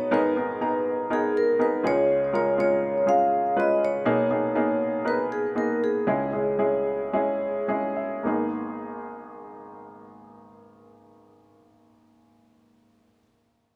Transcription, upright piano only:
Already playing: B1 B2 B3 D#4 F#4 B4
0.11 G#1 G#2 B3 D#4 G#4 A#4
0.36 B3 D#4 G#4 A#4
0.61 B3 D#4 G#4 A#5
1.10 B3 D#4 G#4 A#4
1.59 B3 D#4 G#4 A#4
1.83 C#2 C#3 G#3 C#4 F4 G#4
2.33 G#3 C#4 F4 A#4
2.58 G#3 C#4 F4 G#4
3.06 G#3 C#4 F4 G#4
3.56 G#3 C#4 F4 B4
4.05 B1 B2 A#3 B3 D#4 G#4
4.30 A#3 B3 D#4 G#4
4.55 A#3 B3 D#4 G#4
5.05 B3 D#4 A#4 B4
5.55 A#3 B3 D#4 G#4
6.07 C#2 C#3 G#3 C#4 E4 G#4
6.33 G#3 C#4 E4 G#4
6.59 G#3 C#4 E4 G#4
7.13 G#3 C#4 E4 G#4
7.68 G#3 C#4 E4 G#4 G#5
7.97 E5
8.23 G#1 A#3 B3 D#4 G#4

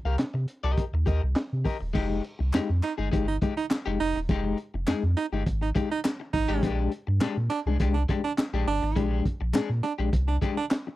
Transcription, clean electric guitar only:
0.05 G4 A#4 F5
0.19 muted clean electric guitar stroke
0.34 muted clean electric guitar stroke
0.64 G4 A#4 D#5
0.94 muted clean electric guitar stroke
1.06 G4 A#4 D#5
1.22 muted clean electric guitar stroke
1.35 muted clean electric guitar stroke
1.65 G4 A#4 D#5
1.81 muted clean electric guitar stroke
1.93 G#3 D#4 G4
2.39 muted clean electric guitar stroke
2.54 G#3 D#4 G4
2.83 muted clean electric guitar stroke
2.98 G#3 D#4 G#4
3.12 G#3 D#4 G4
3.42 G#3 D#4 G4
3.70 muted clean electric guitar stroke
3.86 G#3 D#4 G4
4.00 muted clean electric guitar stroke
4.16 muted clean electric guitar stroke
4.29 G#3 D#4 G4
4.74 muted clean electric guitar stroke
4.87 G#3 D#4 G#4
5.17 muted clean electric guitar stroke
5.33 G#3 D#4 G4
5.46 muted clean electric guitar stroke
5.62 muted clean electric guitar stroke
5.75 G#3 D#4 G4
6.04 muted clean electric guitar stroke
6.20 muted clean electric guitar stroke
6.49 G#3 D#4 G4
6.63 G#3 D4 G4
7.07 muted clean electric guitar stroke
7.21 G#3 D4 G4
7.51 muted clean electric guitar stroke
7.67 G#3 D4 G#4
7.80 G#3 D4 G4
7.95 muted clean electric guitar stroke
8.09 G#3 D4 G4
8.25 muted clean electric guitar stroke
8.38 muted clean electric guitar stroke
8.54 G#3 D4 G4
8.68 muted clean electric guitar stroke
8.83 muted clean electric guitar stroke
8.96 G#3 D4 G4
9.41 muted clean electric guitar stroke
9.53 G#3 D4 G#4
9.84 muted clean electric guitar stroke
9.98 G#3 D4 G4
10.13 muted clean electric guitar stroke
10.28 muted clean electric guitar stroke
10.42 G#3 D4 G4
10.57 muted clean electric guitar stroke
10.71 muted clean electric guitar stroke
10.87 muted clean electric guitar stroke

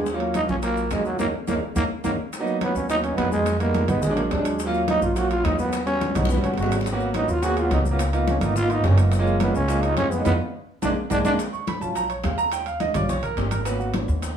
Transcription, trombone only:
0.36 D#4
0.49 C#4
0.63 A#3
0.92 G#3
1.06 F#3
1.20 A#3
1.48 A#3
1.77 A#3
2.05 A#3
2.63 B3
2.76 C#4
2.90 D#4
3.04 C#4
3.17 B3
3.31 G#3
3.60 A#3
3.88 B3
4.02 G#3
4.16 A#3
4.31 D4
4.89 D#4
5.03 F4
5.17 F#4
5.30 F4
5.44 D#4
5.59 B3
5.86 C#4
6.16 D#4
6.29 B3
6.44 C#4
6.59 F#4
7.16 D#4
7.30 F4
7.44 F#4
7.59 F4
7.73 D#4
8.29 C#4
8.43 D#4
8.57 F4
8.71 D#4
8.85 C#4
9.42 B3
9.56 C#4
9.83 D#4
9.98 C#4
10.12 B3
10.26 B3
10.83 D4
11.12 D4
11.26 D4

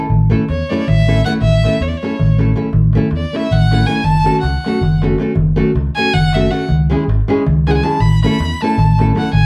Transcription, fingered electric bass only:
0.10 A1
0.49 E2
0.89 A1
1.41 A1
1.81 E2
2.21 A1
2.73 A1
3.12 E2
3.51 A1
4.04 F#1
4.43 C#2
4.81 F#1
5.36 F#1
5.75 C#2
6.15 F#1
6.70 C#2
7.08 G#1
7.48 C#2
8.00 A1
8.40 E2
8.78 A1
9.33 A1

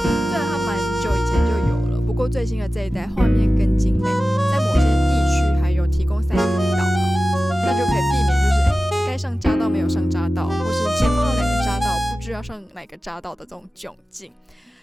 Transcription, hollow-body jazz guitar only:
0.04 F3 A#3 D4
1.33 F3 A#3
1.38 D4
3.18 F#3 B3
3.23 D#4
4.75 F3 B3 D#4
6.33 F#3 A#3
6.37 F4 G#4
7.63 A#3 F4 G#4
9.45 F3 C4 D#4 G#4
11.02 G#3 B3 D4

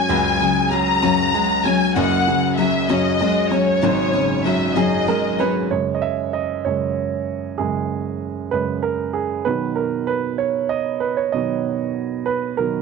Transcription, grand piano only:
Already playing: F#1 F#2 C#3 F#3 G#3 C#4
0.09 C#2
0.40 C#3
0.71 F#3
1.03 C#4
1.34 G#3
1.66 C#4
1.96 F#1 F#2
2.27 C#3
2.59 F#3
2.90 C#4
3.21 G#3
3.52 C#4
3.83 G#1 G#2
4.14 C#3
4.46 F#3
4.77 C#4 G#4
5.08 G#3 A#4
5.40 C#4 B4
5.71 F#2 C#3 G#3 C#5
5.95 D#5
6.02 E5
6.33 D#5
6.65 F#2 C#3 G#3 C#5
7.58 F#2 C#3 G#3 G#4
8.51 F#2 C#3 G#3 B4
8.83 A#4
9.13 G#4
9.45 B2 D#3 F#3 B4
9.76 A#4
10.07 B4
10.38 C#5
10.69 D#5
11.00 B4
11.17 C#5
11.32 B2 D#3 F#3 D#5
12.26 B4
12.57 B2 D#3 F#3 A#4

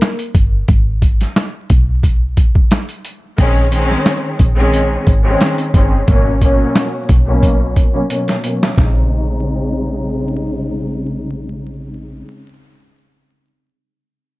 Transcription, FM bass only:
0.35 G1
0.69 G#1
1.70 B1
3.38 A#1
4.40 A#1
5.07 G#1
5.74 G1
6.08 G#1
7.09 B1
8.78 A#1

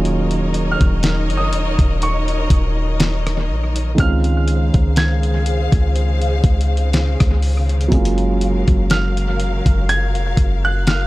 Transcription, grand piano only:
0.71 F6
1.37 D#6
2.03 C#6
4.00 F6
4.98 G#6
8.91 F6
9.89 G#6
10.65 F#6
10.88 F6

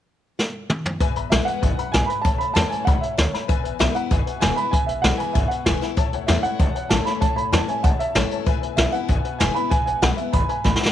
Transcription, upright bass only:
1.00 E1
1.17 A1
1.32 B1
1.47 muted upright bass stroke
1.63 G#1
1.79 muted upright bass stroke
1.94 B1
2.25 A1
2.40 D2
2.56 E2
2.72 muted upright bass stroke
2.87 C#2
3.02 muted upright bass stroke
3.18 D2
3.34 muted upright bass stroke
3.49 E1
3.65 A1
3.81 B1
4.11 G#1
4.27 muted upright bass stroke
4.42 E1
4.58 muted upright bass stroke
4.73 E1
4.89 A1
5.04 B1
5.20 muted upright bass stroke
5.35 G#1
5.51 muted upright bass stroke
5.66 E1
5.97 A1
6.13 D2
6.29 E2
6.44 muted upright bass stroke
6.60 C#2
6.75 muted upright bass stroke
6.91 A1
7.06 muted upright bass stroke
7.22 A1
7.37 D2
7.53 E2
7.69 muted upright bass stroke
7.84 C#2
8.00 muted upright bass stroke
8.15 A1
8.31 muted upright bass stroke
8.47 E1
8.62 A1
8.77 B1
8.94 muted upright bass stroke
9.09 G#1
9.40 E1
9.71 E1
9.87 A1
10.02 B1
10.34 G#1
10.49 muted upright bass stroke
10.65 A1
10.80 muted upright bass stroke

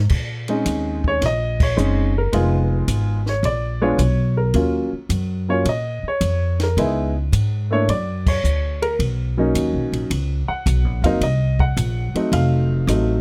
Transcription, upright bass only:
0.11 A#2
0.66 D#2
1.21 A#1
1.78 F#1
2.33 F1
2.88 G#1
3.43 A#1
3.98 B1
4.54 D#2
4.92 muted upright bass stroke
5.09 F#2
5.65 A#2
6.03 muted upright bass stroke
6.21 F2
6.77 C#2
7.32 G#2
7.88 F#2
8.44 D2
8.99 B1
9.55 D#2
9.73 B1
9.92 A#1
10.10 C#2
10.48 muted upright bass stroke
10.66 B1
10.84 A#1
11.02 F#1
11.21 C2
11.77 A#1
12.14 muted upright bass stroke
12.32 F1
12.87 A1

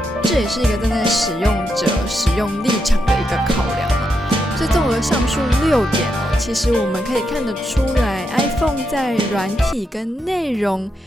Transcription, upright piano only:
Already playing: C5
0.15 D5
0.45 E5
0.64 D5
0.91 F5
1.02 F5
1.22 F5
1.42 F5
1.70 C5
1.83 D5
3.08 G5
3.37 G5
3.68 F5
3.90 D5
4.70 E5
6.31 D5
6.74 C5
7.15 A#4
7.95 D5
8.38 F5
9.60 E5

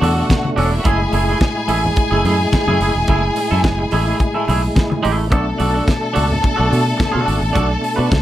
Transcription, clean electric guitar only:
0.01 D4 F#4 A4
0.15 D4 F#4 A4
0.28 muted clean electric guitar stroke
0.43 muted clean electric guitar stroke
0.56 D4 F#4 A4
0.72 muted clean electric guitar stroke
0.84 A3 E4 G#4
1.12 A3 E4 G#4
1.29 A3 E4 G#4
1.41 muted clean electric guitar stroke
1.56 muted clean electric guitar stroke
1.68 A3 E4 G#4
1.96 muted clean electric guitar stroke
2.11 A3 E4 G#4
2.24 A3 E4 G#4
2.40 muted clean electric guitar stroke
2.53 muted clean electric guitar stroke
2.68 A3 E4 G#4
2.81 A3 E4 G#4
2.96 muted clean electric guitar stroke
3.09 A3 E4 G#4
3.26 muted clean electric guitar stroke
3.37 muted clean electric guitar stroke
3.51 A3 E4 A4
3.64 muted clean electric guitar stroke
3.79 muted clean electric guitar stroke
3.92 A3 E4 G#4
4.07 A3 E4 G#4
4.21 muted clean electric guitar stroke
4.34 A3 E4 A4
4.48 A3 E4 G#4
4.63 muted clean electric guitar stroke
4.76 muted clean electric guitar stroke
4.90 muted clean electric guitar stroke
5.03 A3 E4 G#4
5.18 muted clean electric guitar stroke
5.31 D4 F#4 A4
5.58 D4 F#4 A4
5.73 D4 F#4 A4
5.86 muted clean electric guitar stroke
6.01 muted clean electric guitar stroke
6.13 D4 F#4 A4
6.28 muted clean electric guitar stroke
6.42 muted clean electric guitar stroke
6.56 D4 F#4 A4
6.70 D4 F#4 A4
6.84 muted clean electric guitar stroke
6.97 muted clean electric guitar stroke
7.12 D4 F#4 A4
7.24 D4 F#4 A4
7.40 muted clean electric guitar stroke
7.53 D4 F#4 A4
7.68 muted clean electric guitar stroke
7.81 muted clean electric guitar stroke
7.96 D4 F#4 B4
8.10 muted clean electric guitar stroke

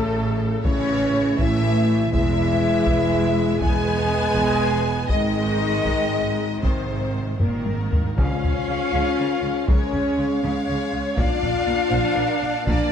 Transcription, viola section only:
Already playing: C#3
0.64 E3
1.39 A3
2.12 G#3
3.61 B3
5.10 G#3
6.62 D#3
7.40 D#3
8.18 C#4
9.68 G#3
10.44 G#3
11.19 D4
12.66 A#3

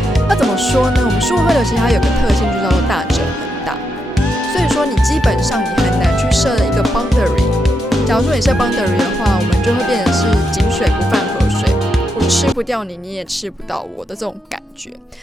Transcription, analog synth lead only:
0.16 D#5
0.43 F#5
0.83 F#5
1.22 A#5
1.76 G5
2.44 F5
2.83 G5
3.10 G#5
3.66 F#5
4.18 A5
4.99 A5
5.52 G5
5.79 F#5
6.06 E5
6.59 E5
6.86 D5
7.13 B4
7.84 C5
7.93 B4
8.02 A4
8.11 B4
8.47 G#5
9.00 G#5
9.27 G#5
9.54 G#5
9.81 G5
10.07 F5
10.34 G5

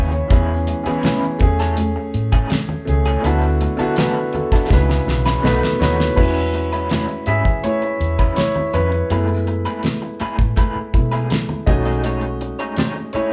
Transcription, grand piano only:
Already playing: C#3 C#4 E4 B4 C#5 D#5 E5 F#5
0.12 C#5
0.28 E3 B3 C#4
0.32 G#4
0.83 E3 B3 C#4 G#4
1.39 A3 C#4 G#4
2.85 A3 C#4 G#4
3.22 D3 B3 E4 F#4
3.77 D3 B3 E4 F#4
3.97 G#4 B4
4.34 F#4 A4
4.53 D4 F#4
4.69 C#3 G#3 D#4
4.73 B4
4.78 E4
5.42 B2 A3 D#4 B4
5.79 B2 A3 D#4 E4 B4 C#5
6.16 G#3 C#4 E4 F#4 B4
7.27 G#4 E5
7.63 E4 C#5
8.37 E4 C#5
8.74 E4 B4
9.11 G#3 A3 B3 E4
10.94 G#3 A3 B3 E4
11.66 G#3 A3 C#4 D#4 F#4 D#5
13.13 E4 C#5

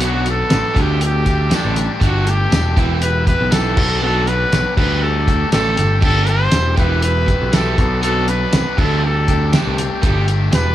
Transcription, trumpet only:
0.05 F#4
0.30 A4
0.81 G4
1.05 G4
1.55 D4
2.05 F#4
2.30 G4
3.02 B4
3.28 B4
3.52 A4
4.02 A4
4.28 B4
4.76 B4
5.03 A4
5.52 A4
6.04 A4
6.29 C5
6.78 B4
7.03 B4
7.54 A4
8.03 A4
8.29 B4
8.79 A4
9.06 A4
9.57 G4
10.06 G4
10.55 B4

